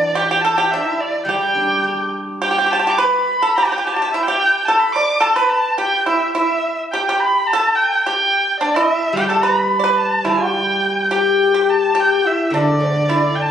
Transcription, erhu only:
Already playing: D5
0.15 G5
0.28 G5
0.41 A5
0.56 G5
0.71 E5
1.01 D5
1.27 G5
2.45 G5
2.72 A5
2.90 D6
2.99 B5
3.56 G5
3.86 A5
4.13 E5
4.23 G5
4.65 A5
4.79 B5
4.92 D6
5.22 A5
5.36 B5
5.49 A5
5.80 G5
6.08 E5
6.36 E5
6.92 G5
7.07 G5
7.20 B5
7.47 A5
7.75 G5
8.03 G5
8.60 D5
8.74 E5
9.16 G5
9.28 A5
9.43 B5
9.98 A5
10.27 G5
11.12 G5
11.70 A5
12.00 G5
12.27 E5
12.46 E5
12.54 D5
13.35 G5
13.42 A5

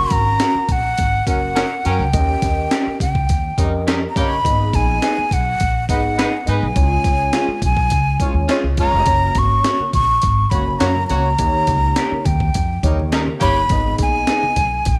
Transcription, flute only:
Already playing: C#6
0.12 A#5
0.72 F#5
1.29 F#5
1.86 G5
3.01 G5
4.09 A#5
4.17 B5
4.75 G#5
5.33 F#5
5.89 F#5
6.49 G#5
7.65 G#5
8.79 A#5
9.38 C#6
9.94 C#6
10.50 B5
10.79 A#5
11.07 A#5
12.25 G5
13.42 B5
14.02 G#5
14.89 F#5

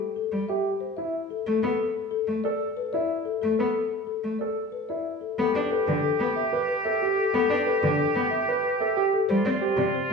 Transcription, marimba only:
0.16 A4
0.49 E5
0.80 C5
0.97 E5
1.30 A4
1.47 A4
1.79 A4
2.11 A4
2.44 D5
2.77 B4
2.93 D5
3.25 A4
3.42 A4
3.58 B4
3.74 A4
4.07 A4
4.39 D5
4.72 B4
4.89 D5
5.21 A4
5.38 A4
5.54 B4
5.70 A4
5.86 B4
6.03 A4
6.19 B4
6.36 E5
6.68 B4
6.85 E5
7.17 A4
7.34 A4
7.67 A4
7.82 B4
7.99 A4
8.14 B4
8.30 E5
8.64 B4
8.80 E5
9.13 A4
9.29 C5
9.46 D5
9.62 C5
9.78 D5
9.95 C5

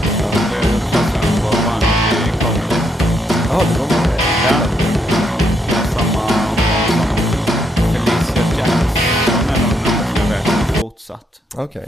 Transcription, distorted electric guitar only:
0.03 E3 G#3
0.33 E3 G#3
0.62 E3 G#3
0.93 E3 G#3
1.22 E3 G#3
1.52 E3 G#3
1.82 A2 E3 A3
2.12 A2 E3
2.40 A2 E3
2.71 A2 E3
3.00 A2 E3
3.30 A2 E3
3.60 A2 E3
3.90 A2 E3
4.19 E3 G#3 B3
4.49 E3 G#3
4.79 E3 G#3
5.09 E3 G#3
5.39 E3 G#3
5.69 E3 G#3
5.99 E3 G#3
6.29 E3 G#3
6.58 A2 E3 A3
6.87 A2 E3
7.17 A2 E3
7.47 A2 E3
7.77 A2 E3
8.07 A2 E3
8.36 A2 E3
8.65 A2 E3
8.96 E3 G#3 B3
9.26 E3 G#3
9.55 E3 G#3
9.85 E3 G#3
10.15 E3 G#3
10.45 E3 G#3
10.75 E3 G#3

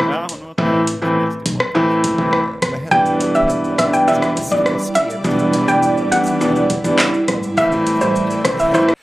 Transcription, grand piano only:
0.58 E3 A3 C4 E4
1.02 E3 A3 C4 E4
1.75 E3 A3 C4 E4
2.18 E3 A3 C4 E4
2.91 E3 G3 B3 D4
3.78 E3 G3 B3 D4
4.08 E3 G3 B3 D4
4.51 E3 G3 B3 D4
5.24 E3 G3 B3 D4
6.12 E3 G3 B3 D4
6.41 E3 G3 B3 D4
6.84 E3 G3 B3 D4
7.57 E3 A3 C4 E4
8.44 E3 A3 C4 E4
8.74 E3 A3 C4 E4

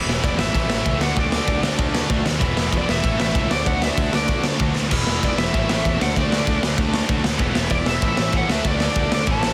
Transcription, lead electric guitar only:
0.24 D5
0.40 E5
1.03 F#5
1.19 D5
2.78 D5
2.91 E5
3.22 E5
3.52 D5
3.67 F#5
3.83 E5
4.15 D5
5.25 D5
5.39 E5
6.03 F#5
6.17 D5
7.71 D5
7.87 E5
8.37 F#5
8.51 E5
8.67 D5
9.14 D5
9.31 A5

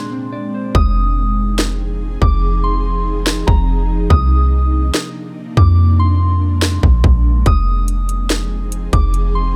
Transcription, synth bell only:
Already playing: C6
0.75 D#6
2.22 D6
2.64 C6
3.47 A#5
4.10 D#6
5.57 D6
5.99 C6
7.47 D#6
8.93 D6
9.35 C6

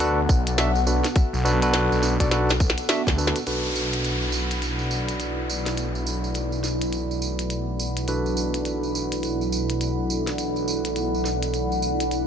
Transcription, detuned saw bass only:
Already playing: D2
0.29 B1
0.58 B1
1.33 B1
1.91 B1
2.20 B1
3.07 D2
3.47 B1

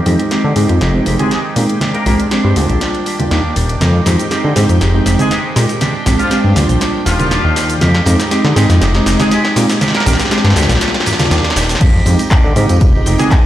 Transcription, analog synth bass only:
0.06 F2
0.44 D3
0.56 G#2
0.69 F2
0.81 F1
1.06 F1
1.56 A#2
2.06 A#1
2.44 G2
2.56 D2
2.69 A#1
3.20 D#2
3.31 D#2
3.56 D#1
3.81 F2
4.06 F2
4.44 D3
4.56 G#2
4.69 F2
4.81 F1
5.06 F1
5.56 A#2
6.06 A#1
6.44 G2
6.56 D2
6.69 A#1
7.06 D#1
7.44 D#2
7.81 F2
8.06 F2
8.44 D3
8.56 G#2
8.70 F2
8.81 F1
9.06 F1
9.56 A#2
10.06 A#1
10.44 G2
10.56 D2
10.69 A#1
11.19 D#2
11.31 D#2
11.56 D#1
11.81 F2
12.06 F2
12.44 D3
12.56 G#2
12.70 F2
12.81 F1
13.06 F1

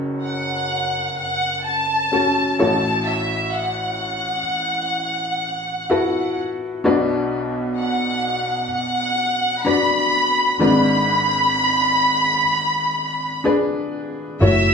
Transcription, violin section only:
0.23 F#5
1.18 F#5
1.66 A5
2.60 A5
3.07 E5
3.55 F#5
7.79 F#5
8.73 F#5
9.66 B5
10.61 B5
14.43 E5 E6

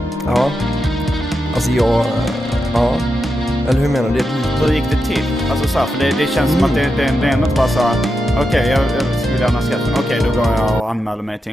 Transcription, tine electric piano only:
Already playing: D#3 G3 D4 D#4 A#4
0.25 G3 D4 D#4 A#4
0.60 G3 D4 D#4 A#4
1.45 G3 D4 D#4 G4
1.80 A#2 A#3 C4 F4 C5
2.17 A#3 C4 F4 C5
2.51 A#3 C4 F4 D5
3.36 A#3 C4 F4 A#4
3.71 C3 A#3 D#4 G4 C5
4.09 A#3 D#4 G4 C5
4.43 A#3 D#4 G4 D#5
5.28 A#3 D#4 G4 A#4
5.63 G#3 D#4 F4 C5
6.01 G#3 D#4 F4 C5
6.35 G#3 D#4 F4 C5
6.59 A#2 G#3 D4 F4 A#4
7.21 G#3 D4 F4 C5
7.55 A#2 G#3 D4 F4 A#4
7.93 G#3 D4 F4 A#4
8.76 G#3 D4 F4 A#4
9.48 A#2 G#3 D4 F4 A#4
9.72 G#3 D4 F4 G4
10.19 G#3 D4 F4 A#4

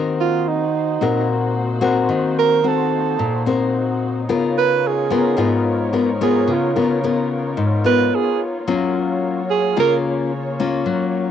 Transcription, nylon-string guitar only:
Already playing: D#3 C4 F#4 A#4
1.01 A#2 C4 F#4 A#4
1.81 C4 F#4 A#4
2.09 D#3
2.64 C4 F#4
3.19 A#2
3.46 C4 F#4 A#4
4.29 C#3 B3 F4 A#4
5.11 B3 F4 A#4
5.37 G#2 B3 F4 A#4
5.93 B3 F4 A#4
6.21 B3 F4 A#4
6.48 C#3
6.76 B3 F4 A#4
7.04 B3 F4 A#4
7.57 G#2
7.84 B3 F4 A#4
8.67 F#3 A#3 C#4 F4
9.76 C#3 A#3 C#4 F4
10.60 A#3 C#4 F4
10.86 F#3

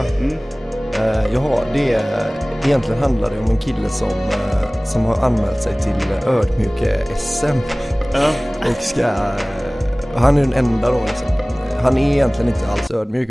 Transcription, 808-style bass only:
0.09 D#1
1.15 D#1
1.35 D#1
2.41 D#1
3.05 D#1
3.47 G#1
4.53 G#1
4.73 G#1
4.95 B1
5.05 G#1
5.16 A#1
5.79 A#1
6.43 A#1
6.85 D#1
7.91 D#1
8.12 D#1
9.17 D#1
9.81 D#1
10.23 G#1
11.29 G#1
11.50 G#1
11.71 B1
11.81 G#1
11.92 A#1
12.55 A#1

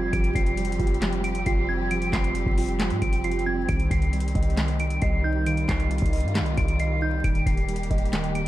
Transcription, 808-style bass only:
Already playing: F1
0.13 F1
0.35 F1
0.80 F1
1.46 F1
2.13 F1
2.46 F1
2.91 G#2
3.02 F1
3.69 C2
3.91 C2
4.35 C2
5.02 C2
5.69 C2
6.02 C2
6.24 G2
6.41 C2
6.57 C2
7.24 D#1
7.46 D#1
7.91 D#1

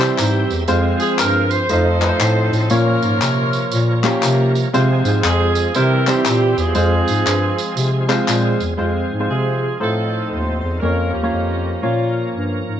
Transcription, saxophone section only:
Already playing: C4 E4 G4
1.00 G#4
1.19 A#4
1.51 C5
1.69 D#4 A4 C5
2.71 F4 A#4 C#5
5.24 C4 F4 G#4
5.74 E4 G4 A#4
6.08 C4 E4 G4
6.58 C4 F4 G#4
9.29 C4 F4 G#4
9.81 C4 D#4 A4
10.30 C5
10.61 C5
10.80 C#4 F4 A#4
11.12 A#3 C#4 G4
11.83 A#3 C#4 F4

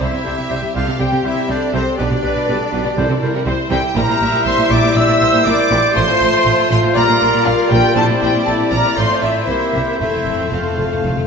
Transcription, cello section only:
0.01 C3
0.13 C3
0.26 C3
0.38 C3
0.50 C3
0.63 C3
0.75 C3
0.87 C3
0.99 C3
1.11 C3
1.23 C3
1.35 C3
1.48 C3
1.74 C3
1.98 B2
2.11 B2
2.23 B2
2.36 B2
2.48 B2
2.60 B2
2.73 B2
2.85 B2
2.98 C3
3.09 C3
3.21 C3
3.34 C3
3.46 C3
3.70 C3
3.95 A#2
4.08 A#2
4.21 A#2
4.32 A#2
4.45 A#2
4.58 A#2
4.70 A#2
4.83 A#2
4.95 A#2
5.07 A#2
5.20 A#2
5.33 A#2
5.46 A#2
5.71 A#2
5.96 A2
6.09 A2
6.21 A2
6.34 A2
6.47 A2
6.59 A2
6.71 A2
6.83 A2
6.96 A#2
7.09 A#2
7.21 A#2
7.33 A#2
7.46 A#2
7.71 A#2
7.96 A#2
8.09 A#2
8.21 A#2
8.34 A#2
8.47 A#2
8.59 A#2
8.72 A#2
8.85 A#2
8.97 A2
9.10 A2
9.22 A2
9.35 A2
9.48 C3
9.72 C3
9.99 F2
10.13 F2
10.26 F2
10.38 F2
10.52 F2
10.65 F2
10.78 F2
10.91 F2
11.04 F2
11.16 F2

